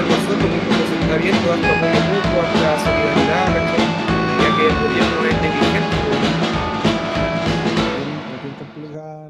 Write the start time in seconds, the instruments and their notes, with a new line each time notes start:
0.04 snare
0.08 upright bass A1, steel-string acoustic guitar A2 E3 G3 C#4 E4, clean electric guitar A2 F#3, snare, hi-hat pedal
0.28 clean electric guitar A2 E3, steel-string acoustic guitar G3 C#4 E4, muted upright bass stroke, snare
0.40 upright bass A1, steel-string acoustic guitar A2 E3 G3 C#4 E4, clean electric guitar A2 E3, kick, snare
0.50 snare
0.58 clean electric guitar A2 E3, steel-string acoustic guitar G3 C#4 E4, muted upright bass stroke, snare
0.70 upright bass A1, steel-string acoustic guitar A2 E3 G3 C#4 E4, clean electric guitar A2 F#3, snare, hi-hat pedal
0.89 clean electric guitar A2 E3, steel-string acoustic guitar G3 C#4 E4, muted upright bass stroke, snare
1.00 upright bass A1, clean electric guitar A2 E3, steel-string acoustic guitar E3 G3 C#4 E4, kick, snare
1.19 clean electric guitar A2 E3, steel-string acoustic guitar G3 C#4 E4, muted upright bass stroke, snare
1.26 snare
1.31 upright bass F#1, steel-string acoustic guitar A2 E3 G3 C#4 E4, clean electric guitar A2 F#3, snare, hi-hat pedal
1.50 clean electric guitar A2 E3, steel-string acoustic guitar G3 C#4 E4, muted upright bass stroke, snare
1.62 upright bass E1, steel-string acoustic guitar E2 B2 E3 G#3 D4 E4, clean electric guitar E2 B2, tenor saxophone G#4, kick, snare
1.81 clean electric guitar E2 B2, steel-string acoustic guitar E3 G#3 D4 E4, tenor saxophone E4, snare
1.88 snare
1.93 upright bass E1, steel-string acoustic guitar E2 B2 E3 G#3 D4 E4, clean electric guitar E2 C#3, snare, hi-hat pedal
2.12 clean electric guitar E2 B2, steel-string acoustic guitar E3 G#3 D4 E4, tenor saxophone F#4, snare
2.23 upright bass A1, clean electric guitar E2 B2, steel-string acoustic guitar E3 G#3 D4 E4, tenor saxophone E4, kick, snare
2.42 clean electric guitar E2 B2, steel-string acoustic guitar E3 G#3 D4 E4, muted upright bass stroke, snare
2.49 snare
2.54 upright bass E1, steel-string acoustic guitar E2 B2 E3 G#3 D4 E4, clean electric guitar E2 C#3, tenor saxophone D4, snare, hi-hat pedal
2.73 clean electric guitar E2 B2, steel-string acoustic guitar E3 G#3 D4 E4, muted upright bass stroke, snare
2.84 upright bass E1, steel-string acoustic guitar E2 B2 E3 G#3 D4 E4, clean electric guitar E2 B2, tenor saxophone E4, kick, snare
2.95 snare
3.03 clean electric guitar E2 B2, steel-string acoustic guitar E3 G#3 D4 E4, muted upright bass stroke, snare
3.10 snare
3.16 upright bass E1, clean electric guitar E2 C#3, steel-string acoustic guitar E2 B2 E3 G#3 D4 E4, tenor saxophone G#4, snare, hi-hat pedal
3.35 clean electric guitar E2 B2, steel-string acoustic guitar E3 G#3 D4 E4, muted upright bass stroke, snare
3.46 upright bass E1, clean electric guitar E2 B2, steel-string acoustic guitar E3 G#3 D4 E4, tenor saxophone E4, kick, snare
3.65 clean electric guitar E2 B2, steel-string acoustic guitar E3 G#3 D4 E4, muted upright bass stroke, snare
3.72 snare
3.77 upright bass G#1, steel-string acoustic guitar E2 B2 E3 G#3 D4 E4, clean electric guitar E2 C#3, tenor saxophone D4, snare, hi-hat pedal
3.96 clean electric guitar E2 B2, steel-string acoustic guitar E3 G#3 D4 E4, muted upright bass stroke, snare
4.08 upright bass A1, clean electric guitar A2 E3, steel-string acoustic guitar A2 E3 G3 C#4 E4, tenor saxophone F#4, kick, snare
4.27 clean electric guitar A2 E3, steel-string acoustic guitar G3 C#4 E4, snare
4.39 upright bass C#2, steel-string acoustic guitar A2 E3 G3 C#4 E4, clean electric guitar A2 F#3, tenor saxophone G4, snare, hi-hat pedal
4.57 clean electric guitar A2 E3, steel-string acoustic guitar G3 C#4 E4, muted upright bass stroke, snare
4.69 upright bass D2, steel-string acoustic guitar D3 A3 C4 F#4, clean electric guitar D3 A3, tenor saxophone F#4, kick, snare
4.88 clean electric guitar D3 A3, steel-string acoustic guitar A3 C4 F#4, muted upright bass stroke, snare
4.95 snare
5.00 upright bass D2, clean electric guitar D3 B3, steel-string acoustic guitar D3 A3 C4 F#4, tenor saxophone F#4, snare, hi-hat pedal
5.18 clean electric guitar D3 A3, steel-string acoustic guitar A3 C4 F#4, snare
5.30 upright bass E1, steel-string acoustic guitar E2 B2 E3 G#3 D4 E4, clean electric guitar E2 B2, tenor saxophone G#4, kick, snare
5.41 snare
5.49 clean electric guitar E2 B2, steel-string acoustic guitar E3 G#3 D4 E4, muted upright bass stroke, snare
5.56 snare
5.61 upright bass E1, steel-string acoustic guitar E2 B2 E3 G#3 D4 E4, clean electric guitar E2 C#3, snare, hi-hat pedal
5.79 clean electric guitar E2 B2, steel-string acoustic guitar E3 G#3 D4 E4, snare
5.91 upright bass E1, clean electric guitar E2 B2, steel-string acoustic guitar E3 G#3 D4 E4, kick, snare
6.10 clean electric guitar E2 B2, steel-string acoustic guitar E3 G#3 D4 E4, muted upright bass stroke, snare
6.21 upright bass B1, steel-string acoustic guitar E2 B2 E3 G#3 D4 E4, clean electric guitar E2 C#3, snare, hi-hat pedal
6.40 clean electric guitar E2 B2, steel-string acoustic guitar E3 G#3 D4 E4, muted upright bass stroke, snare
6.52 upright bass E1, clean electric guitar E2 B2, steel-string acoustic guitar E2 B2 E3 G#3 D4 E4, tenor saxophone D4, kick, snare
6.72 steel-string acoustic guitar E3 G#3 D4 E4, snare
6.79 steel-string acoustic guitar E3, snare
6.83 upright bass G#1, clean electric guitar E2 B2, steel-string acoustic guitar G#3 D4 E4, tenor saxophone E4, kick, snare, hi-hat pedal
7.02 clean electric guitar E2 B2, steel-string acoustic guitar E3 G#3 D4 E4, snare
7.09 snare
7.14 upright bass B1, steel-string acoustic guitar E2 B2 E3 G#3 D4 E4, clean electric guitar E2 C#3, tenor saxophone E4, kick, snare
7.33 steel-string acoustic guitar E3 G#3 D4 E4, muted upright bass stroke, snare
7.40 snare
7.45 upright bass G#1, clean electric guitar E2 B2, steel-string acoustic guitar E3 G#3 D4 E4, tenor saxophone G#4, kick, snare, hi-hat pedal
7.64 clean electric guitar E2 B2, steel-string acoustic guitar E3 G#3 D4 E4, muted upright bass stroke, snare
7.76 steel-string acoustic guitar A2 G3 B3 C#4 E4, clean electric guitar A2 E3 G3 C#4 E4 B4, tenor saxophone A4, kick, snare, ride bell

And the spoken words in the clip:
en nosotros, que es lo que se está viendo, harto apoyo mutuo, harta solidaridad, ¿cachai? Ya que el gobierno es negligente, pues, Sí, es bien, es bien compleja